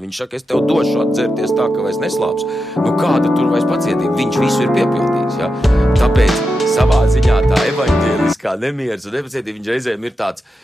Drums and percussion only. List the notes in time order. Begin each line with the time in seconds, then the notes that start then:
5.64 kick, closed hi-hat
5.96 kick, closed hi-hat
6.16 kick
6.28 snare, clap, closed hi-hat
6.60 closed hi-hat
6.80 kick
6.92 closed hi-hat
7.23 kick, closed hi-hat
7.56 snare, clap, closed hi-hat
7.88 closed hi-hat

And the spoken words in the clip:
Viņš saka, es tev došu atzerties tā, ka vairs neslāps. Nu, kāda tur vairs pacietība? Viņš visu ir piepildījis. Ja? Tāpēc savā ziņā tā evaņģēliskā nemieras un nepacietība viņš reizēm ir tāds,